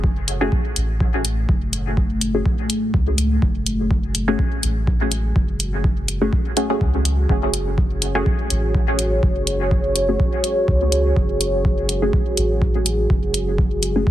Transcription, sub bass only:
0.00 0.49 F#1 loud
0.76 1.45 A1 loud
1.49 2.42 F#1 loud
2.94 3.39 C#2 loud
3.42 4.36 F#1 loud
4.63 5.32 A1 loud
5.36 6.29 F#1 loud
6.81 7.26 C#2 medium
7.29 8.23 F#1 loud
8.50 9.20 A1 loud
9.23 10.16 F#1 loud
10.68 11.13 C#2 medium
11.17 12.10 F#1 loud
12.37 13.07 A1 loud
13.10 14.03 F#1 loud

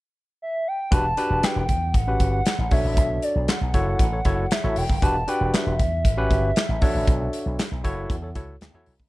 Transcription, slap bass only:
0.92 1.12 E1 loud
1.30 1.40 E1 medium
1.56 1.70 E1 medium
1.69 1.96 E2 medium
1.94 2.15 A1 loud
2.20 2.40 G1 medium
2.58 2.69 A1 medium
2.71 2.82 B1 loud
2.84 2.95 A1 medium
2.97 3.17 B1 loud
3.36 3.46 B1 medium
3.61 3.71 B1 loud
3.74 3.94 F#1 medium
3.99 4.20 A1 loud
4.25 4.46 F#1 medium
4.64 4.74 A1 loud
4.77 4.87 E1 medium
4.90 5.00 F#1 medium
5.02 5.23 E1 loud
5.41 5.51 E1 loud
5.66 5.81 E1 loud
5.79 6.06 E2 medium
6.05 6.25 A1 loud
6.31 6.51 G1 medium
6.69 6.79 A1 medium
6.82 6.92 B1 medium
6.95 7.05 A1 medium
7.07 7.28 B1 loud
7.46 7.56 B1 medium
7.72 7.82 B1 medium
7.84 8.05 F#1 medium
8.10 8.37 E2 loud
8.35 8.56 C#2 medium
8.61 8.71 D2 medium
8.74 8.84 E2 medium
8.87 8.97 B1 medium
9.00 9.08 C#2 medium

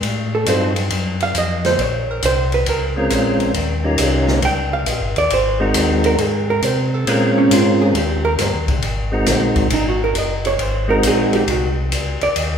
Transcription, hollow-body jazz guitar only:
0.35 0.48 A4 medium
0.49 0.67 C5 medium
1.23 1.36 F5 loud
1.38 1.65 D#5 medium
1.66 1.81 C5 loud
1.81 2.10 C#5 loud
2.10 2.23 A#4 medium
2.26 2.53 C5 loud
2.54 2.67 B4 medium
2.69 3.96 A#4 medium
4.45 4.73 G5 medium
4.73 4.89 F5 loud
4.89 5.17 D#5 medium
5.18 5.31 D5 loud
5.34 6.02 C5 loud
6.06 6.22 A#4 medium
6.22 6.49 G#4 medium
6.50 6.64 A#4 medium
6.64 6.94 C5 medium
6.94 7.09 A4 loud
7.09 7.37 A#4 loud
7.38 7.51 C#4 medium
7.53 7.81 F4 medium
7.82 7.95 G#4 loud
7.97 8.25 G4 medium
8.25 8.33 A#4 loud
9.74 9.86 D#4 medium
9.89 10.01 F#4 medium
10.04 10.16 A#4 medium
10.18 10.45 D#5 medium
10.47 10.62 C#5 loud
10.62 10.89 C5 medium
10.90 11.03 A#4 medium
11.07 11.34 G#4 medium
11.35 11.50 G4 medium
11.50 11.67 F#4 medium
12.23 12.39 D5 medium
12.39 12.57 D#5 medium

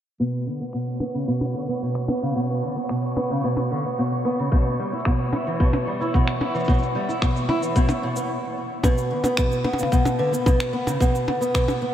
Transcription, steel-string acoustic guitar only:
0.20 0.45 B2 medium
0.47 0.59 D3 medium
0.60 0.72 B3 medium
0.73 0.99 B2 medium
1.01 1.13 B3 medium
1.14 1.26 C#3 medium
1.28 1.53 B2 medium
1.55 1.68 D3 medium
1.69 1.80 B3 medium
1.82 2.07 B2 medium
2.08 2.21 B3 medium
2.22 2.34 C#3 medium
2.36 2.61 B2 medium
2.63 2.76 D3 medium
2.76 2.88 B3 medium
2.90 3.15 B2 medium
3.17 3.29 B3 medium
3.30 3.42 C#3 medium
3.44 3.70 B2 medium
3.71 3.84 D3 medium
3.85 3.97 B3 medium
3.98 4.24 B2 medium
4.25 4.37 B3 medium
4.39 4.51 C#3 medium
4.52 4.78 B2 medium
4.79 4.92 G3 medium
4.93 5.05 E4 medium
5.06 5.32 B2 medium
5.33 5.45 E4 medium
5.47 5.59 E3 medium
5.60 5.86 B2 loud
5.87 6.00 G3 medium
6.01 6.13 E4 medium
6.14 6.40 B2 medium
6.41 6.53 E4 medium
6.54 6.67 E3 medium
6.68 6.94 B2 medium
6.95 7.08 G3 medium
7.09 7.21 E4 medium
7.22 7.48 B2 medium
7.49 7.61 E4 medium
7.62 7.75 E3 medium
7.76 7.88 B2 loud
8.03 8.15 B2 medium
8.16 8.29 B3 medium
8.84 9.10 B2 medium
9.11 9.24 D3 medium
9.24 9.37 B3 medium
9.38 9.64 B2 medium
9.65 9.77 B3 medium
9.79 9.91 C#3 medium
9.92 10.18 B2 loud
10.19 10.32 D3 medium
10.32 10.45 B3 medium
10.46 10.72 B2 medium
10.73 10.85 B3 medium
10.87 10.99 C#3 medium
11.01 11.26 B2 loud
11.28 11.40 D3 medium
11.41 11.53 B3 medium
11.55 11.80 B2 medium
11.82 11.94 B3 medium

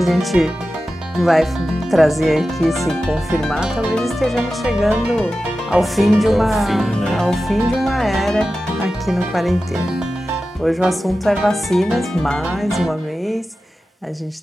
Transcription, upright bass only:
0.00 0.16 D#2 loud
0.34 0.70 A#1 medium
0.88 1.24 F2 loud
1.41 1.77 C2 medium
1.95 2.31 F1 loud
2.49 2.85 C2 medium
3.03 3.21 F1 medium
3.30 3.53 F1 medium
3.56 3.79 G1 medium
3.83 4.06 A1 medium
4.11 4.47 A#1 medium
4.64 5.00 F1 medium
5.18 5.54 A#1 loud
5.72 5.95 A1 medium
5.99 6.21 G1 medium
6.26 6.62 F1 medium
6.79 7.15 C2 medium
7.33 7.69 F1 loud
7.87 8.10 C2 medium
8.14 8.37 D2 medium
8.41 8.77 D#2 loud
8.94 9.30 A#1 medium
9.48 9.84 F2 medium
10.02 10.38 C2 medium
10.55 10.91 D#2 loud
11.09 11.32 D2 medium
11.36 11.59 D#2 medium
11.63 11.99 F2 medium
12.17 12.53 C2 medium
12.71 12.84 F1 loud

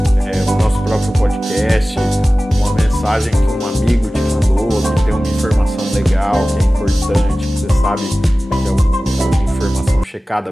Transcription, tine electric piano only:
0.00 0.44 G3 medium
0.00 0.44 B3 medium
0.00 0.44 D4 medium
0.00 0.45 B4 medium
0.00 0.44 F#5 medium
0.46 1.11 G3 medium
0.46 1.12 B3 medium
0.46 1.12 D4 medium
0.46 1.12 B4 loud
0.46 1.12 F#5 medium
1.14 1.93 G3 medium
1.14 1.93 B3 medium
1.14 1.94 D4 medium
1.14 1.94 B4 medium
1.14 1.94 F#5 medium
1.96 3.04 G3 medium
1.96 3.04 B3 medium
1.96 3.04 D4 medium
1.96 3.05 B4 loud
1.96 3.05 F#5 medium
3.32 4.11 A3 medium
3.32 4.12 C4 medium
3.32 4.12 D4 medium
3.32 4.12 G4 medium
3.32 4.12 C5 medium
4.14 4.80 A3 medium
4.14 4.80 C4 medium
4.14 4.80 D4 medium
4.14 4.81 G4 medium
4.14 4.81 C5 medium
4.83 5.49 G3 medium
4.83 5.48 A3 medium
4.83 5.48 C4 medium
4.83 5.48 D4 medium
4.83 5.49 C5 loud
5.50 6.30 G3 medium
5.50 6.29 A3 medium
5.50 6.30 C4 medium
5.50 6.30 D4 medium
5.50 6.31 C5 medium
6.32 7.67 G3 medium
6.32 7.66 A3 medium
6.32 7.66 C4 medium
6.32 7.66 D4 medium
6.32 7.67 C5 loud
7.69 8.48 G3 medium
7.69 8.48 C4 medium
7.69 8.49 E4 medium
7.69 8.49 B5 medium
8.50 9.16 G3 medium
8.50 9.17 C4 medium
8.50 9.17 E4 medium
8.50 9.17 B5 medium
9.19 9.84 G3 medium
9.19 9.84 C4 medium
9.19 9.85 E4 medium
9.19 9.85 B5 loud
9.87 10.04 G3 medium
9.87 10.04 C4 medium
9.87 10.04 E4 medium
9.87 10.04 B5 medium

